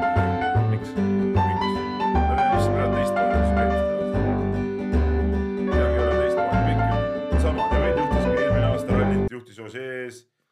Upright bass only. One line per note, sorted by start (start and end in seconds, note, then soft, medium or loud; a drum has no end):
0.01 muted upright bass stroke medium
0.16 0.39 F#2 medium
0.40 muted upright bass stroke medium
0.55 0.80 A2 medium
0.81 muted upright bass stroke medium
0.95 1.19 G2 medium
1.20 muted upright bass stroke soft
1.34 1.59 F#2 loud
1.60 muted upright bass stroke medium
1.74 1.98 E2 medium
2.00 muted upright bass stroke soft
2.14 2.38 D2 loud
2.38 muted upright bass stroke medium
2.53 2.99 G1 medium
3.18 muted upright bass stroke medium
3.33 3.79 D2 medium
3.99 muted upright bass stroke medium
4.13 4.59 G1 medium
4.78 muted upright bass stroke medium
4.92 5.38 D2 medium
5.58 muted upright bass stroke medium
5.72 6.18 D2 medium
6.37 muted upright bass stroke medium
6.52 6.97 A1 medium
7.16 muted upright bass stroke medium
7.32 7.49 D2 loud
7.57 muted upright bass stroke medium
7.71 7.93 C2 medium
7.96 muted upright bass stroke medium
8.11 8.32 B1 medium
8.35 muted upright bass stroke medium
8.50 8.72 A1 medium
8.75 muted upright bass stroke medium
8.89 9.28 G1 loud